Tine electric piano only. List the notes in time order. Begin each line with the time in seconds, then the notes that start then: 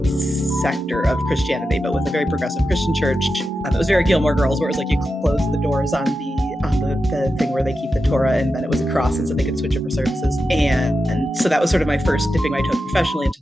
Already playing: F#4
0.04 F3 B3 C#4 A4
0.37 F3 B3 C#4 A4
1.70 F3 B3 C#4 F4
2.71 F#3 A3 E4 G#4
3.04 F#3 A3 E4 F#4
4.04 F#3 B3 C#4 A4
4.37 F#3 B3 C#4 B4
5.37 E3 A3 C#4 F#4
5.47 G#4
6.70 D#3 G#3 C4 F#4
8.03 D3 B3 C#4 G#4
8.09 E3
8.70 D#3 A#3 D4 F#4
8.79 G4
9.36 D3 A3 C#4 F4
9.46 F#4
10.70 E3 A3 C#4 G#4
12.03 F#3 C4 D#4 G#4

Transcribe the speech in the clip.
sector of Christianity, but with a very progressive Christian church. Um, it was very Gilmore Girls, where it was like you close the doors on the on the the thing where they keep the Torah, and then it was a cross, and so they could switch it for services. And, and so that was sort of my first dipping my toe professionally into